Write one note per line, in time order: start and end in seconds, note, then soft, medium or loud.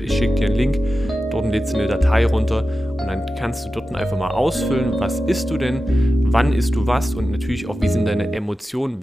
0.00 0.11 A3 soft
0.00 0.10 B3 soft
0.00 0.11 D4 soft
0.00 0.10 F4 soft
0.08 1.01 F#1 medium
0.08 3.94 A#3 soft
0.08 1.67 C#4 soft
0.08 3.95 D#4 soft
0.08 3.95 G#4 soft
0.08 1.02 C#5 medium
0.12 1.99 A#4 soft
1.05 1.97 C#2 medium
1.09 1.73 D#5 medium
1.68 3.94 C#4 soft
1.68 3.95 F#4 soft
1.75 2.64 C#5 medium
2.00 3.90 C#2 medium
2.99 3.91 F5 medium
3.93 4.87 G1 medium
3.98 4.60 A#4 soft
3.98 4.30 D#5 medium
4.30 4.62 C#5 medium
4.55 5.86 A#3 soft
4.55 5.87 C#4 soft
4.59 5.88 F4 soft
4.59 5.90 A#4 soft
4.59 4.94 C5 medium
4.90 5.84 C#2 medium
4.90 5.85 C#5 medium
5.87 7.13 C2 medium
5.87 7.82 A#3 soft
5.87 7.82 C#4 soft
5.87 7.83 E4 soft
5.87 7.83 G4 soft
7.18 7.48 C#2 soft
7.50 7.80 E2 soft
7.81 8.37 F2 medium
7.81 8.37 G#3 soft
7.81 8.37 C4 soft
7.81 8.37 D#4 soft
7.81 8.37 F4 soft
7.81 8.37 G#4 soft
7.81 8.37 D#5 medium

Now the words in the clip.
Ich schicke dir einen Link, dort lädst du eine Datei runter und dann kannst du dort einfach mal ausfüllen, was isst du denn, wann isst du was und natürlich auch, wie sind deine Emotionen